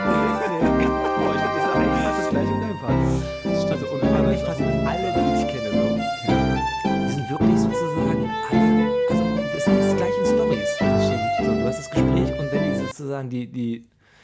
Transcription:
Already playing: bandoneon B4 D5 F5
0.04 grand piano D2 D3 G3 B3 G4, string section B3 D4 G4, violin section A5
0.35 bandoneon G5
0.61 grand piano C2 C3 D#3 A#3 C4 G4, string section A#3 C4 D#4, bandoneon D#4 G4 C5, violin section G5
1.17 grand piano G1 G2 D#3 A#3 C4 G4, string section A#3 C4 D#4, flute D#5
1.60 flute G5
1.74 grand piano C2 C3 D#3 A#3 C4 G4, string section A#3 C4 D#4, flute F5
2.03 flute D#5
2.30 grand piano G1 G2 D#3 A#3 C4 G4, string section A#3 C4 D#4, flute C5, violin section A#5
2.88 grand piano C2 C3 E3 G3 C4 G4, string section G3 C4 E4
3.19 violin section D5
3.45 grand piano G1 G2 E3 G3 C4 G4, string section G3 C4 E4
3.74 violin section C5
4.02 grand piano C#2 C#3 E3 A3 C#4 G4, string section C#3 A3 C#4 G4, violin section C#5
4.32 violin section D5
4.58 grand piano C#2 C#3 E3 A3 C#4 G4, string section C#3 A3 C#4 G4, violin section E5
4.89 violin section F5
5.15 grand piano D2 D3 A3 C4 F4, string section C4 D4 F4
5.43 violin section D5
5.71 grand piano A1 A2 D3 A3 C4 F4, string section C4 D4 F4
6.01 violin section F5
6.28 grand piano C2 C3 D3 G3 C4 E4, string section C4 D4 E4, violin section G5
6.57 violin section A5
6.84 grand piano G1 G2 D3 G3 C4 E4, string section C4 D4 E4, violin section G5
7.40 grand piano A1 A2 C#3 G3 A3 E4, string section A3 C#4 G4
7.69 violin section B4
7.96 grand piano E1 E2 C#3 G3 A3 E4, string section A3 C#4 G4
8.25 violin section A4
8.51 grand piano D2 D3 F3 A3 F4, string section A3 D4 F4, violin section A4
8.79 violin section B4
9.07 grand piano A1 A2 D3 F3 A3 F4, string section A3 D4 F4, violin section C5
9.36 violin section D5
9.66 grand piano G1 G2 D3 G3 B3 G4, string section B3 D4 G4
9.93 violin section B4
10.24 grand piano D2 D3 G3 B3 G4, string section B3 D4 G4
10.51 violin section D5
10.78 grand piano G1 G2 D3 G3 B3 G4, string section B3 D4 G4, violin section E5
11.08 violin section F5
11.37 grand piano D2 D3 G3 B3 G4, string section B3 D4 G4, violin section E5
11.96 grand piano C2 C3 D3 G3 C4 E4, string section C4 D4 E4
12.25 violin section D5
12.53 grand piano G1 G2 D3 G3 C4 E4, string section C4 D4 E4
12.82 violin section C5

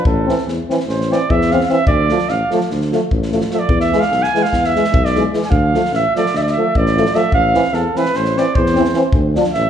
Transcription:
0.05 tuba A1, flugelhorn A4, kick
0.26 trombone E3, euphonium C4, snare
0.38 snare
0.47 tuba E2, snare
0.69 trombone E3, euphonium C4, snare
0.80 snare
0.87 tuba A1, flugelhorn C5, snare
1.01 snare
1.10 trombone E3, euphonium C4, flugelhorn D5, snare
1.30 tuba E2, flugelhorn E5, kick
1.41 snare
1.51 trombone E3, euphonium C4, flugelhorn F5, snare
1.61 flugelhorn F5, snare
1.69 trombone E3, euphonium C4, flugelhorn E5, snare
1.87 tuba D2, flugelhorn D5, kick
2.09 trombone F3, euphonium A3, snare
2.19 snare
2.28 tuba A1, flugelhorn F5, snare
2.51 trombone F3, euphonium A3, snare
2.61 snare
2.70 tuba D2, snare
2.81 snare
2.91 trombone F3, euphonium A3, snare
3.11 tuba A1, kick
3.22 snare
3.32 trombone F3, euphonium A3, snare
3.41 snare
3.51 trombone F3, euphonium A3, flugelhorn E5, snare
3.59 flugelhorn D5
3.69 tuba E2, kick
3.80 flugelhorn E5, snare
3.92 trombone E3, euphonium G#3, snare
4.00 flugelhorn F5, snare
4.11 tuba B1, snare
4.23 flugelhorn G#5, snare
4.34 trombone E3, euphonium G#3, snare
4.43 flugelhorn F5, snare
4.53 tuba E2, kick, snare
4.64 flugelhorn E5, snare
4.76 trombone E3, euphonium G#3, snare
4.84 snare
4.92 tuba B1, kick
5.05 flugelhorn D5, snare
5.15 trombone E3, euphonium G#3, snare
5.33 trombone E3, euphonium G#3, snare
5.42 flugelhorn G#5, snare
5.50 tuba D2, flugelhorn F5, kick
5.74 trombone F3, euphonium A3, snare
5.85 snare
5.92 tuba A1, flugelhorn E5, snare
6.15 trombone F3, euphonium A3, flugelhorn D5, snare
6.26 snare
6.33 tuba D2, flugelhorn E5, snare
6.42 flugelhorn D5
6.47 snare
6.51 flugelhorn E5
6.57 trombone F3, euphonium A3
6.75 tuba A1, flugelhorn D5, kick
6.86 snare
6.97 trombone F3, euphonium A3, snare
7.06 snare
7.14 trombone F3, euphonium A3, flugelhorn E5, snare
7.32 tuba A1, flugelhorn F5, kick
7.54 trombone E3, euphonium C4, snare
7.64 snare
7.73 tuba E2, flugelhorn A4, snare
7.95 trombone E3, euphonium C4, flugelhorn B4, snare
8.05 snare
8.14 tuba A1, flugelhorn C5, snare
8.25 snare
8.36 trombone E3, euphonium C4, flugelhorn D5, snare
8.55 tuba E2, flugelhorn C5, kick
8.66 snare
8.74 trombone E3, euphonium C4, snare
8.85 snare
8.94 trombone E3, euphonium C4, snare
9.12 tuba D2, kick
9.35 trombone F3, euphonium D4, snare
9.44 snare
9.54 tuba A1, flugelhorn E5, snare

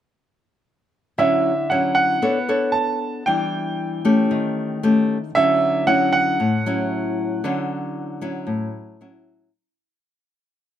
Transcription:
1.18 nylon-string guitar D3 F#3 C#4 E4, grand piano E5
1.70 nylon-string guitar F#3 C#4 E4, grand piano F#5
1.95 grand piano F#5
2.22 nylon-string guitar B3 D4 A4 C#5
2.49 nylon-string guitar D4 A4 C#5
2.72 grand piano A5
3.26 nylon-string guitar E3 G3 D4, grand piano G5
4.05 nylon-string guitar A3 C#4 G4
4.31 nylon-string guitar D#3
4.83 nylon-string guitar A3 C#4 G4
5.35 nylon-string guitar D3 F#3 C#4 E4, grand piano E5
5.87 nylon-string guitar F#3 C#4 E4, grand piano F#5
6.13 grand piano F#5
6.40 nylon-string guitar A2
6.66 nylon-string guitar F#3 C#4 E4
7.44 nylon-string guitar D3 F#3 C#4 E4
8.21 nylon-string guitar F#3 C#4 E4
8.47 nylon-string guitar A2
9.01 nylon-string guitar F#3 C#4 E4

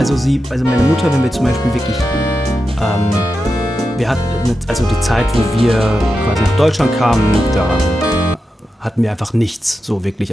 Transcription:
Already playing: saxophone section B3 D#4 G#4
0.00 grand piano D#4
0.11 upright bass C#2, open hi-hat
0.44 cross-stick, closed hi-hat
0.65 saxophone section F#3 C#4 D#4 A#4, muted upright bass stroke
0.78 upright bass F#2, grand piano G#3 A#3 C#4 D#4, open hi-hat
1.12 closed hi-hat
1.32 upright bass F2, grand piano G#3 A#3 C#4 F4, open hi-hat
1.44 upright bass C#2, saxophone section A#3 D#4 F#4 C#5, open hi-hat
1.78 saxophone section G#3 C#4 F4 C5, cross-stick, closed hi-hat
1.99 saxophone section A#3 D#4 G4 D5, kick, ride
2.11 upright bass C2, grand piano G3 A#3 D4 D#4
2.45 grand piano G3 A#3 D4 F4, closed hi-hat
2.67 snare, open hi-hat
2.77 upright bass F2, saxophone section D#4 A4 C5 F5, open hi-hat
3.12 saxophone section C4 F4 A4 D#5, cross-stick, closed hi-hat
3.33 saxophone section F3 A#3 D4 A4, open hi-hat
3.45 upright bass A#1, grand piano A3 C4 D4 F4, open hi-hat
3.78 grand piano A3 C4 D4 F4, closed hi-hat
4.00 open hi-hat
4.11 upright bass F1, saxophone section A#3 F4 A4 C5, open hi-hat
4.45 cross-stick, closed hi-hat
4.67 saxophone section F3 A3 D4 A#4, open hi-hat
4.78 upright bass F1, open hi-hat
4.82 saxophone section F3 C4 D#4 G#4
5.16 saxophone section G3 C4 D#4 A#4
5.24 upright bass G#1
5.34 upright bass B1, trombone section D3 F3 G#3, saxophone section C4 G#4, snare, ride
5.38 saxophone section F3 D4
5.47 upright bass A#1
5.57 snare
5.68 snare
5.79 trombone section D3 F3 G#3, saxophone section F3 C4 D4 G#4, snare
6.00 grand piano D#2 G3 A#3 C4 F4, kick, crash
6.12 upright bass D#2, trombone section A#2 C3 G3, saxophone section D#3 A#3 C4 G4
6.34 trombone section C3 G3 A#3, saxophone section G3 C4 D#4 A#4
6.45 upright bass G2, hi-hat pedal, ride
6.68 ride
6.79 upright bass A#2, trombone section C3 G3 C4, saxophone section A#3 D#4 G4 C5, ride
7.11 upright bass A#1, trombone section C3 G3 A#3, saxophone section G3 C4 D#4 A#4, hi-hat pedal, ride
7.33 trombone section D#3 G3 C4, grand piano G3 A#3 C4 D4 D#4, saxophone section A#3 D#4 G4 C5, snare, ride
7.45 upright bass C2
7.68 trombone section D#3 G3 C4, saxophone section A#3 D#4 G4 C5
7.79 upright bass D#2, hi-hat pedal, ride
8.00 trombone section A3 C4 D#4, saxophone section C4 G4 A4 D#5, ride
8.12 upright bass F2, ride

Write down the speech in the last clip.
Also sie, also meine Mutter, wenn wir zum Beispiel wirklich, ähm, wir hatten, also die Zeit, wo wir quasi nach Deutschland kamen, da hatten wir einfach nichts, so wirklich.